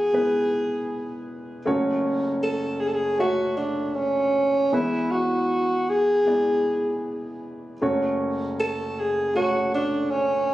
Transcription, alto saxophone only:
Already playing: G#4
2.43 A4
2.80 G#4
2.88 A4
2.94 G#4
3.20 F#4
3.57 D4
3.96 C#4
4.73 E4
5.11 F#4
5.89 G#4
8.60 A4
8.99 G#4
9.35 F#4
9.74 D4
10.11 C#4

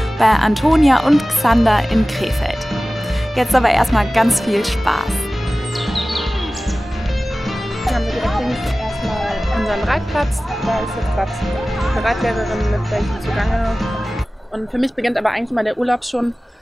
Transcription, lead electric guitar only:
Already playing: A4
0.73 F5
0.98 D5
1.12 D#5
1.37 C5
1.52 D5
1.76 C5
1.90 C5
2.15 D5
3.93 E5
4.17 C5
4.32 D5
4.56 A#4
4.71 A4
4.93 A4
5.09 G4
5.34 G#4
7.09 C5
7.34 A4
7.49 G4
7.74 A4
7.89 D5
8.13 D#5
8.53 F5
8.68 E5

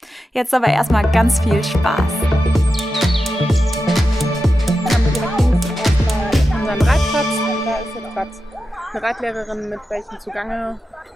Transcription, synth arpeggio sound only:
0.66 D3
1.14 F3
1.51 D3
1.98 F3
2.32 D3
2.55 D3
3.02 F3
3.40 D3
3.87 F3
4.21 D3
4.68 F3
5.05 D3
5.53 F3
5.86 D3
6.33 D3
6.80 D3

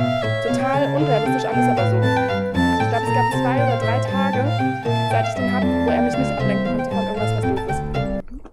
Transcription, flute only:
Already playing: E5
0.22 C#5
1.00 A4
1.77 B4
2.54 A4
3.31 C5
4.85 E5
5.62 D5
6.40 C5
7.18 A4
7.95 D5

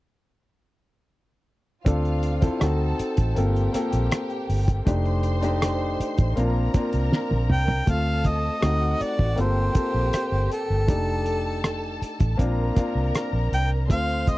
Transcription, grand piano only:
1.85 C4 D4 F4 A4
2.41 C4 E4 F4 A4
2.60 C4 D#4 F#4 A4
3.35 A#3 C4 F4 A4
3.73 A#3 C4 F4 A4
4.85 A3 D4 D#4 G4
5.41 A3 D4 D#4 G4
6.36 A#3 C4 D4 F4
6.73 A#3 C4 D4 F4
7.86 A3 C4 F4
8.61 A3 C4 D#4 F#4
9.35 A#3 C4 F4 A4
9.74 A#3 C4 F4 A4
10.87 A3 D4 D#4 G4
12.37 A#3 C4 D4 F4
12.75 A#3 C4 D4 F4
13.88 A3 C4 F4

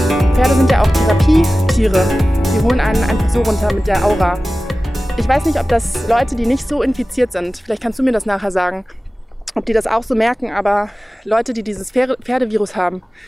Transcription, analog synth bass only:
0.20 D2
0.45 E2
0.85 E2
1.10 G2
1.20 F#2
1.95 F#2
2.20 E2
2.44 F#2
2.95 C#2
3.20 D2
3.94 D2
4.20 A1
4.45 D2
4.95 A1
5.20 E2
5.94 E2
6.20 D2
6.44 E2
6.95 B1
7.20 E2
7.95 E2
8.20 D2
8.60 E1
8.95 D2

